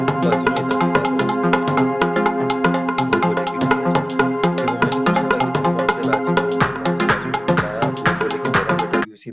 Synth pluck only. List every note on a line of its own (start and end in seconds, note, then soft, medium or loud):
0.22 0.27 F3 loud
0.56 0.61 C3 medium
0.81 0.87 F3 loud
1.19 1.22 C3 medium
1.43 1.48 F3 loud
1.77 1.82 C3 medium
2.02 2.08 F3 loud
2.40 2.43 C3 medium
2.64 2.69 F3 medium
2.98 3.03 C3 medium
3.23 3.29 F3 loud
3.61 3.64 C3 medium
3.85 3.90 F3 loud
4.19 4.23 C3 medium
4.43 4.50 F3 loud
4.82 4.85 C3 medium
5.06 5.11 F3 loud
5.40 5.44 C3 medium
5.64 5.71 F3 loud
6.03 6.06 C3 medium
6.27 6.32 F3 loud
6.61 6.65 C3 medium
6.85 6.92 F3 medium
7.24 7.27 C3 medium
7.48 7.53 F3 loud
7.82 7.86 C3 medium
8.06 8.13 F3 loud
8.45 8.48 C3 medium
8.69 8.74 F3 loud